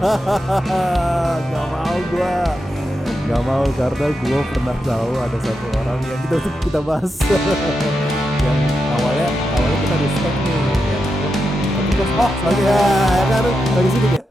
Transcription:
<<
  \new Staff \with { instrumentName = "Tonewheel organ" } { \time 4/4 \key c \major \tempo 4 = 102 << { r1 | r1 | r1 | \key d \mixolydian <fis' a' fis''>1 |
<b' g''>1 | <g' c'' g''>1 | } \\ { r1 | r1 | r1 | d'1~ |
d'1~ | d'1 | } >> }
  \new Staff \with { instrumentName = "Clean electric guitar" } { \time 4/4 \key c \major f8 a8 a8 c8 c'8 d'8 g'8 d'8 | g,8 d8 b8 g8 e,8 b8 g'8 f8 | f8 a8 a8 c8 c'8 d'8 r4 | \key d \mixolydian r1 |
r1 | r1 | }
  \new Staff \with { instrumentName = "Distorted electric guitar" } { \clef bass \time 4/4 \key c \major r1 | r1 | r1 | \key d \mixolydian <d a d'>2.~ <d a d'>8 <d a d'>8 |
<g, d g>2.~ <g, d g>8 <g, d g>8 | <c g c'>2.~ <c g c'>8 <c g c'>8 | }
  \new Staff \with { instrumentName = "Overdriven electric guitar" } { \clef bass \time 4/4 \key c \major r1 | r1 | r1 | \key d \mixolydian <d a d'>4. <d a d'>2~ <d a d'>8 |
<g, d g>4. <g, d g>2~ <g, d g>8 | <c g c'>4. <c g c'>2~ <c g c'>8 | }
  \new Staff \with { instrumentName = "Picked electric bass" } { \clef bass \time 4/4 \key c \major f,,8 c,8 d,8 c,8 c8 c,8 fis,,4 | g,,4 g,,8 g,8 e,,8 b,,8 e,,8 f,,8 | f,,8 c,8 b,,8 c,8 c8 e,8 r4 | \key d \mixolydian d,8 d,8 d,8 d,8 d,8 d,8 d,8 a,,8 |
g,,8 g,,8 c,8 c,8 g,,8 g,,8 g,,8 b,,8 | c,8 c,8 c,8 c,8 c,8 c,8 c,8 c,8 | }
  \new DrumStaff \with { instrumentName = "Drums" } \drummode { \time 4/4 hho8 hho8 <hho sn>8 <hho bd>8 hho8 hho8 <hho sn>8 hho8 | <hho bd>8 hho8 <hho sn>8 <hho bd>8 <hho bd>8 hho8 <hho sn>8 <hho bd>8 | hho8 hho8 <hho sn>8 <hho bd>8 hho8 hho8 <cymc bd>4 | <cymc bd>8 cymr8 <cymr sn>8 cymr8 <bd cymr>8 cymr8 <cymr sn>8 cymr8 |
<bd cymr>8 cymr8 <cymr sn>8 cymr8 <bd cymr>8 cymr8 <cymr sn>8 cymr8 | <bd cymr>8 cymr8 <cymr sn>8 cymr8 <bd cymr>8 cymr8 <cymr sn>8 cymr8 | }
>>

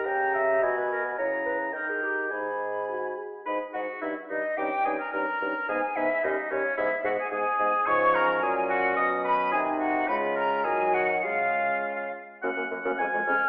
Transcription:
<<
  \new Staff \with { instrumentName = "Flute" } { \time 2/4 \key gis \minor \tempo 4 = 108 ais''4 b''4 | ais''4 ais''4 | b''4. r8 | b''8 fis''8 e''8 dis''8 |
g''8 gis''16 ais''16 ais''4 | gis''8 e''8 dis''8 cis''8 | e''8 fis''16 gis''16 gis''4 | \key fis \major cis'''8 ais''8 gis''8 fis''8 |
dis'''8 b''8 gis''8 ges''8 | b''8 ais''8 gis''8 fis''8 | eis''4. r8 | r4 gis''8 eis'''8 | }
  \new Staff \with { instrumentName = "Oboe" } { \time 2/4 \key gis \minor ais''4 gis''4 | ais''4 g''4 | gis''4. r8 | b'8 fis'8 e'8 dis'8 |
g'8 gis'16 ais'16 ais'4 | gis'8 e'8 dis'8 cis'8 | e'8 fis'16 gis'16 gis'4 | \key fis \major cis''8 ais'8 gis'8 fis'8 |
dis''8 b'8 gis'8 ges'8 | b'8 ais'8 gis'8 fis'8 | eis'4. r8 | fis''4 gis''4 | }
  \new Staff \with { instrumentName = "Clarinet" } { \time 2/4 \key gis \minor g''8 e''8 dis''16 b'16 ais'16 b'16 | cis''8 b'8 ais'16 gis'16 g'8 | gis'4 r4 | gis'8 gis'8 dis'8 dis'8 |
dis'8 dis'8 dis'8 dis'8 | dis'8 dis'8 cis'8 cis'8 | b8 b8 b8 b8 | \key fis \major cis'2~ |
cis'4 ees'4 | eis'4 fis'4 | cis'4. r8 | cis'16 cis'16 ais16 cis'16 cis'16 gis16 cis'16 r16 | }
  \new Staff \with { instrumentName = "French horn" } { \time 2/4 \key gis \minor g'4 fis'4 | e'4 dis'4 | dis'4 fis'8 gis'8 | dis'8 dis'8 dis'8 dis'8 |
cis'8 cis'8 cis'8 cis'8 | b8 b8 g8 g8 | gis8 gis8 gis8 gis8 | \key fis \major eis4 fis4 |
fis4 ees4 | gis4 fis4 | gis4. r8 | ais16 ais16 fis16 ais16 gis16 eis16 gis16 r16 | }
  \new Staff \with { instrumentName = "Bassoon" } { \clef bass \time 2/4 \key gis \minor cis4 b,4 | cis4 dis4 | gis,4. r8 | gis,8 gis,8 g,8 g,8 |
g,8 g,8 g,8 g,8 | gis,8 gis,8 dis,8 dis,8 | gis,8 gis,8 gis,8 gis,8 | \key fis \major gis,4 ais,4 |
b,4 c4 | cis4 dis4 | cis4. r8 | fis,16 fis,16 fis,16 fis,16 eis,16 eis,16 eis,16 r16 | }
>>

